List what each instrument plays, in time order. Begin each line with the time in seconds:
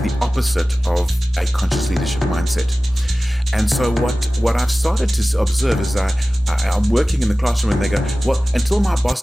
Already playing: analog synth bass B1
0.09 shaker
0.21 shaker
0.34 shaker
0.46 shaker
0.59 shaker
0.71 shaker
0.84 shaker
0.96 shaker
1.09 analog synth bass B1, shaker
1.22 shaker
1.34 shaker
1.47 shaker
1.59 shaker
1.71 low conga, shaker
1.84 shaker
1.96 low conga, shaker
2.09 shaker
2.21 low conga, shaker
2.34 shaker
2.46 shaker
2.59 shaker
2.72 shaker
2.84 shaker
2.97 shaker
3.09 analog synth bass B1, shaker
3.22 shaker
3.47 shaker
3.59 shaker
3.72 low conga, shaker
3.84 shaker
3.97 low conga, shaker
4.09 shaker
4.22 shaker
4.34 shaker
4.47 shaker
4.59 shaker
4.72 shaker
4.84 shaker
4.97 shaker
5.09 shaker
5.22 shaker
5.47 shaker
5.59 shaker
5.72 low conga, shaker
5.84 shaker
5.97 shaker
6.09 shaker
6.22 shaker
6.34 shaker
6.47 shaker
6.59 shaker
6.72 shaker
6.84 shaker
6.97 shaker
7.09 analog synth bass B1, shaker
7.22 shaker
7.47 shaker
7.59 shaker
7.72 low conga, shaker
7.84 shaker
7.97 low conga, shaker
8.09 shaker
8.22 shaker
8.34 shaker
8.47 shaker
8.59 shaker
8.72 shaker
8.84 shaker
8.97 shaker
9.09 analog synth bass B1, shaker